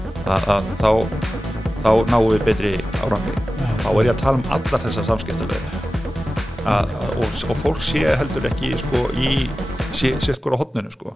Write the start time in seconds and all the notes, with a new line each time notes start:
Already playing: E3 B3
0.05 E1 E4, closed hi-hat, percussion blips
0.15 E1 E3, open hi-hat, ride, shaker
0.26 E1, closed hi-hat, percussion blips, shaker
0.37 E3, kick, clap, closed hi-hat, ride, shaker
0.48 E1 D3, closed hi-hat
0.58 E1 F#3, open hi-hat, ride, percussion blips, shaker
0.69 F#1 E4, closed hi-hat, shaker
0.80 E3, kick, closed hi-hat, ride, percussion blips, shaker
0.91 E1, closed hi-hat
1.01 E1 E3, open hi-hat, ride, shaker
1.12 E1 D3, closed hi-hat, percussion blips, shaker
1.22 F#3, kick, clap, closed hi-hat, ride, shaker
1.33 A1 E4, closed hi-hat, percussion blips, shaker
1.44 A1 E3, open hi-hat, ride, shaker
1.55 A1, closed hi-hat, shaker
1.65 E3, kick, closed hi-hat, ride, percussion blips, shaker
1.76 E1 D3, closed hi-hat
1.87 E1 F#3, open hi-hat, ride, percussion blips, shaker
1.97 E1 E4, shaker
2.08 E3, kick, clap, closed hi-hat, ride, shaker
2.19 E1, closed hi-hat, percussion blips
2.30 E1 E3, open hi-hat, ride, shaker
2.40 E1 D3, closed hi-hat, percussion blips, shaker
2.51 F#3, kick, clap, closed hi-hat, ride, shaker
2.62 E1 E4, closed hi-hat
2.73 E1 E3, open hi-hat, ride, percussion blips, shaker
2.83 F#1, closed hi-hat, shaker
2.94 E3, kick, clap, closed hi-hat, ride, percussion blips, shaker
3.05 E1 D3, closed hi-hat, shaker
3.16 E1 F#3, open hi-hat, ride, shaker
3.26 E1 E4, closed hi-hat, percussion blips, shaker
3.37 E3, kick, closed hi-hat, ride, shaker
3.48 E1, closed hi-hat, percussion blips, shaker
3.58 E1 E3, open hi-hat, ride, shaker
3.69 E1 D3, closed hi-hat, shaker
3.80 F#3, kick, clap, closed hi-hat, ride, percussion blips, shaker
3.91 E1 E4, closed hi-hat, shaker
4.01 E1 E3, open hi-hat, ride, percussion blips, shaker
4.12 F#1, closed hi-hat, shaker
4.22 E3, kick, closed hi-hat, ride, shaker
4.33 E1 D3, closed hi-hat, percussion blips
4.44 E1 F#3, open hi-hat, ride, shaker
4.54 E2 E3, closed hi-hat, percussion blips, shaker
4.66 E3, kick, clap, closed hi-hat, ride, shaker
4.76 E2 E3, closed hi-hat, shaker
4.87 E2 B3, open hi-hat, ride, percussion blips, shaker
4.98 E2 E3, shaker
5.08 F#3 A3, kick, closed hi-hat, ride, shaker
5.19 E1, closed hi-hat
5.30 E1 E3, open hi-hat, ride, percussion blips, shaker
5.41 E1 E4, closed hi-hat, shaker
5.51 E3, kick, clap, closed hi-hat, ride, percussion blips, shaker
5.62 E1 D3, closed hi-hat
5.73 E1 F#3, open hi-hat, ride, shaker
5.83 E1, closed hi-hat, percussion blips, shaker
5.94 E3, kick, clap, closed hi-hat, ride, shaker
6.05 E1 E4, closed hi-hat, percussion blips
6.16 E1 E3, open hi-hat, ride, shaker
6.26 F#1 D3, closed hi-hat, shaker
6.37 F#3, kick, clap, closed hi-hat, ride, percussion blips, shaker
6.48 E1, closed hi-hat, shaker
6.58 E1 E3, open hi-hat, ride, percussion blips, shaker
6.69 E1 E4, shaker
6.80 E3, kick, closed hi-hat, ride, shaker
6.91 E1 D3, closed hi-hat, percussion blips
7.01 E1 F#3, open hi-hat, ride, shaker
7.12 E1, closed hi-hat, percussion blips, shaker
7.23 E3, kick, clap, closed hi-hat, ride, shaker
7.33 E1 E4, closed hi-hat
7.44 E1 E3, open hi-hat, ride, percussion blips, shaker
7.55 F#1 D3, closed hi-hat, shaker
7.65 F#3, kick, closed hi-hat, ride, percussion blips, shaker
7.76 E1, closed hi-hat
7.87 E1 E3, open hi-hat, ride, shaker
7.98 E1 E4, closed hi-hat, percussion blips, shaker
8.08 E3, kick, clap, closed hi-hat, ride, shaker
8.19 A1 D3, closed hi-hat, percussion blips, shaker
8.30 A1 F#3, open hi-hat, ride, shaker
8.41 A1, shaker
8.51 E3, kick, closed hi-hat, ride, percussion blips, shaker
8.62 E1 E4, closed hi-hat
8.72 E1 E3, open hi-hat, ride, percussion blips, shaker
8.83 E1 D3, closed hi-hat, shaker
8.94 F#3, kick, clap, closed hi-hat, ride, shaker
9.05 E1, closed hi-hat, percussion blips
9.16 E1 E3, open hi-hat, ride, shaker
9.26 E1 E4, closed hi-hat, percussion blips, shaker
9.36 E3, kick, clap, closed hi-hat, ride, shaker
9.48 E1 D3, closed hi-hat
9.58 E1 F#3, open hi-hat, ride, percussion blips, shaker
9.69 F#1, closed hi-hat, shaker
9.80 E3, kick, clap, closed hi-hat, ride, percussion blips, shaker
9.91 E1 E4, closed hi-hat, shaker
10.01 E1 E3, open hi-hat, ride, shaker
10.12 E1 D3, closed hi-hat, percussion blips, shaker
10.23 F#3, kick, closed hi-hat, ride, shaker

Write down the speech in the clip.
að, að þá þá náum við betri árangri. Og þá er ég að tala um alla þessar samskiptalegir og, og fólk sé heldur ekki sko, í sitt skor á hotninu sko.